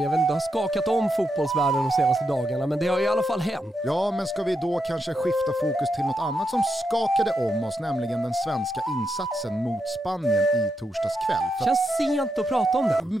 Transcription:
0.06 F#5
0.33 E5
0.52 D5
0.89 F#5
0.99 E5
1.25 D5 E5
1.45 B5
1.70 B5
1.74 A5
1.90 F#5
2.16 E5
2.36 D5
2.74 D5
2.81 C5
3.74 D5
3.87 E5
4.10 F5
4.22 D5
4.35 E5
4.56 F5 G5
4.69 E5
5.05 E5
5.14 C5
5.60 D5
5.75 F5
5.97 G5
6.07 A5
6.21 B5
6.34 A5
6.53 G5
6.67 E5
6.81 F5
7.01 G5
7.27 E5
7.48 D5
7.61 E5
7.83 F5
7.95 D5
8.07 E5
8.29 F5
8.41 G5
8.75 A5
8.86 B5
9.31 D5
9.45 E5
9.68 F5
9.79 D5
10.23 D5
10.94 E5
11.15 A5
11.41 G5
11.62 F#5
11.87 E5
12.07 D5
12.35 D5
12.54 F#5
12.80 E5

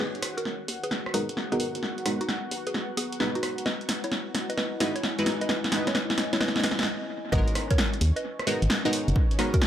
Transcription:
Already playing: G#3 B3 D#4 F#4 G#4 C#5 G#5
0.00 G#1 F#4 G#4 B4 F#5, snare
0.15 closed hi-hat
0.22 cross-stick, open hi-hat
0.37 F#4 A#4, closed hi-hat
0.43 B4, snare
0.68 D#2, open hi-hat
0.84 G#4 B4, closed hi-hat
0.91 snare
1.06 cross-stick
1.14 G#3 B3 D#4 F#4 G#4 A#4 B4, open hi-hat
1.29 G#1, closed hi-hat
1.37 snare
1.52 G#3 B3 D#4 F#4 G#4 A#4 B4, closed hi-hat
1.60 open hi-hat
1.66 A#5
1.75 F#1, closed hi-hat
1.83 snare
1.98 closed hi-hat
2.06 G#3 B3 D#4 F#4 A#4, cross-stick, open hi-hat
2.21 D#4 F#4, closed hi-hat
2.29 snare
2.51 D#2, open hi-hat
2.67 G#4 B4, closed hi-hat
2.74 G#2, snare
2.97 D#2 B3 G#4, open hi-hat
3.12 closed hi-hat
3.20 G#3 B3 D#4 F#4 B4, snare
3.35 D#4 F#4, closed hi-hat
3.43 G#1, cross-stick, open hi-hat
3.58 closed hi-hat
3.66 E1 E4 B4 D#5, snare
3.81 closed hi-hat
3.89 snare, open hi-hat
4.04 E4 C#5, closed hi-hat
4.12 G#5, snare
4.35 B1, snare, open hi-hat
4.43 D#5
4.50 B4 D#5, closed hi-hat
4.57 B4 D#5, snare
4.80 G#3 D#4 E4 F#4 B4, snare, open hi-hat
4.96 E1 E4 C#5, closed hi-hat
5.03 snare
5.19 G#3 D#4 E4 F#4 B4, closed hi-hat
5.26 snare, open hi-hat
5.41 B1 B4 D#5, closed hi-hat
5.49 B4 D#5, snare
5.64 snare, closed hi-hat
5.72 G#3 D#4 E4 F#4 B4, snare, open hi-hat
5.87 E4 C#5, snare, closed hi-hat
5.95 B4 D#5, snare
6.10 snare
6.18 B1, snare, open hi-hat
6.33 E4 C#5, snare, closed hi-hat
6.40 B4 D#5, snare
6.48 snare
6.56 snare
6.60 snare
6.64 B4 D#5, snare, open hi-hat
6.71 snare
6.79 snare, closed hi-hat
6.83 snare
7.32 G#1 G#3 B3 C#4 D#4 F#4 A#4 B4 C#5 D#5, kick
7.48 closed hi-hat
7.55 cross-stick, open hi-hat
7.71 A#4 C#5, kick, closed hi-hat
7.78 snare
7.94 closed hi-hat
8.01 D#2, open hi-hat
8.16 B4 D#5, closed hi-hat
8.39 cross-stick, closed hi-hat
8.47 G#3 B3 D#4 F#4 A#4 B4 D#5, open hi-hat
8.62 G#1, closed hi-hat
8.70 snare
8.85 G#3 B3 D#4 F#4 A#4 B4 D#5, closed hi-hat
8.93 open hi-hat
9.08 F#1, closed hi-hat
9.16 kick
9.31 closed hi-hat
9.39 G#3 B3 D#4 F#4 A#4, cross-stick, open hi-hat
9.54 F#4 A#4, kick, closed hi-hat
9.62 snare

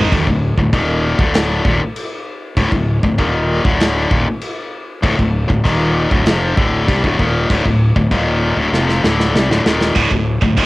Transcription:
Already playing: G#1 G#2 D#3 G#3
0.12 D1 D2 A2, kick, china
0.27 D1 D2 A2, kick
0.57 D1 D2 A2, kick
0.73 D#1 D#2 A#2 D#3, kick, china
1.19 D1 D2 A2 D3, kick
1.34 snare, china
1.65 D#1 D#2 A#2, kick
1.96 china
2.57 D1 D2 A2, kick, china
2.72 D1 D2 A2, kick
3.03 D1 D2 A2, kick
3.18 D#1 D#2 A#2 D#3, kick, china
3.65 D1 D2 A2 D3, kick
3.80 snare, china
4.10 D#1 D#2 A#2, kick
4.41 china
5.02 D1 D2 A2, kick, china
5.17 D1 D2 A2, kick
5.48 D1 D2 A2, kick
5.64 D#1 D#2 A#2 D#3, kick, china
6.10 D1 D2 A2, kick
6.26 F1 F2 C3 F3, snare, china
6.57 D1 D2 A2 D3, kick
6.88 C2 C3 G3, kick, china
7.04 D1 D2 A2, kick
7.19 D#1 D#2 A#2 D#3, kick
7.50 D1 D2 A2, kick, china
7.66 D1 D2 A2, kick
7.96 D1 D2 A2, kick
8.11 D#1 D#2 A#2 D#3, kick, china
8.57 D1 D2 A2
8.73 F1 F2 C3 F3, snare
8.89 snare
9.03 D1 D2 A2 D3, snare
9.20 snare
9.34 C2 C3 G3, snare
9.49 D1 D2 A2, snare
9.66 D#1 D#2 A#2 D#3, snare
9.81 snare
9.96 D1 D2 A2, kick, china
10.11 D1 D2 A2, kick
10.42 D1 D2 A2, kick
10.57 D#1 D#2 A#2 D#3, kick, china

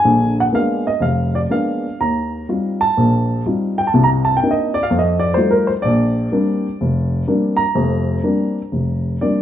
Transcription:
Already playing: G#5
0.05 A#1 D3
0.40 F#5
0.52 G#3 A#3 B3 D4 F5
0.87 D#5
1.00 F1 F5
1.35 D5
1.50 G#3 A#3 B3 D4 F5
2.00 D#2 A#5
2.49 G3 C4 D#4 F4
2.81 A5
2.97 A#1 A#2
3.46 G3 C4 D#4 F4
3.78 G5
3.87 A5
3.94 C2 C3
4.04 A#5
4.25 A5
4.37 G5
4.43 A#3 C4 D4 D#4
4.51 D#5
4.74 D5
4.83 F5
4.90 F2
4.99 D#5
5.20 D5
5.34 G3 A3 D#4 F4 C5
5.51 A#4
5.67 C5
5.82 A#1 D5
6.32 G3 A#3 C4 D4
6.81 F1
7.28 G3 A#3 C4 D4
7.57 A#5
7.75 F1 F2
8.23 G3 A#3 C4 D4
8.72 F1
9.21 G3 A#3 C4 D4 D5

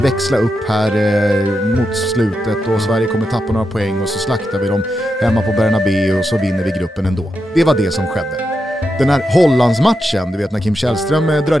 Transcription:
Already playing: G3
0.00 F#4
0.13 G4
0.26 tombak tek
0.56 A4, tombak tek
0.85 C4 C5, tombak tek
1.15 tombak ka
1.31 C4
1.45 B3 B4, tombak ka
1.74 A3 A4, tombak dum
2.03 tombak tek
2.33 G3 G4, tombak tek
2.62 A3 A4, tombak tek
2.92 tombak ka
3.04 A3 B3
3.22 G3 G4, tombak ka
3.51 tombak dum
3.81 G3 G4, tombak tek
4.10 A4, tombak tek
4.39 B3 B4, tombak tek
4.69 tombak ka
4.84 B3
4.98 C4 C5, tombak ka
5.27 D4 D5, tombak dum
5.57 tombak tek
5.87 tombak tek
6.11 B3
6.16 tombak tek
6.39 E5
6.46 D5, tombak ka
6.58 C5
6.68 D5
7.04 tombak dum
7.34 A3 A4, tombak tek
7.63 B4, tombak tek
7.93 C4 C5, tombak tek
8.23 tombak ka
8.39 C4
8.53 D5, tombak ka
8.82 E4 E5, tombak dum
9.11 tombak tek
9.40 tombak tek
9.70 tombak tek
10.00 tombak ka
10.29 tombak ka
10.59 tombak dum
10.81 A4
10.87 G3 G4, tombak tek
11.17 A4, tombak tek
11.39 A4
11.46 G3, tombak tek

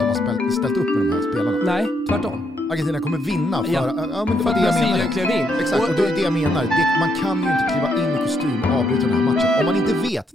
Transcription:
Already playing: D5
0.15 A3 B4
0.39 B3 G4
0.56 A4
0.63 C4 G4, frame drum
0.88 D4
1.12 E4 A4, frame drum
1.36 D4 B4
1.61 E4
1.85 D4
2.09 C4, frame drum
2.33 C4, frame drum
2.57 E4, frame drum
2.81 D4, frame drum
3.07 C4
3.30 B3, frame drum
3.55 E4
3.80 D4
4.03 C4, frame drum
4.27 E3 F3 B3 A4, frame drum
4.52 A3 F5
4.76 B3
5.01 C4, frame drum
5.23 E3 C4 B4 E5
5.49 D4 C5, frame drum
5.73 C4 B4
5.98 E4
6.22 D4
6.45 G3 C4 A4, frame drum
6.71 C4 A5
6.95 E4
7.19 D4, frame drum
7.42 F3 B3 C4 G4 G5
7.66 B3 E5, frame drum
7.91 E4 D5
8.17 D4
8.40 C4
8.63 E3 B3, frame drum
8.88 A3 G4
9.13 B3
9.36 C4 E5, frame drum
9.61 D4 G4
9.85 E4, frame drum

